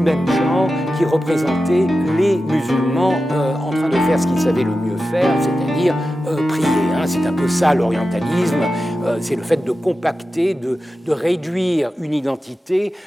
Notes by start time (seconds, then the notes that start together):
Already playing: F2 F3 D#4 A4
0.08 A3
0.27 C3 D#3 A#3 D4 G4
0.69 D4
0.87 D3
1.27 D#3
1.47 F2 A3
1.89 D#4
2.08 A2
2.49 A#2
2.69 C3 A#3
3.10 D4
3.30 D3
3.72 D#3
3.92 F2 F3 A3 D#4 A4
4.36 D#4
4.56 A2
4.99 A#2
5.21 C3 D#3 A#3 D4 G4
5.68 D4
5.90 D3
6.37 D#3
6.62 F2 F3 A3 D#4 A4
7.14 D#4
7.38 F3
7.94 A3
8.21 A#2
8.32 F3
8.42 A3
8.52 D4
8.62 A4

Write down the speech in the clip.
même genre, qui représentait les musulmans en train de faire ce qu'ils savaient le mieux faire, c'est-à-dire prier. Hein. C'est un peu ça l'orientalisme, c'est le fait de compacter, de, de réduire une identité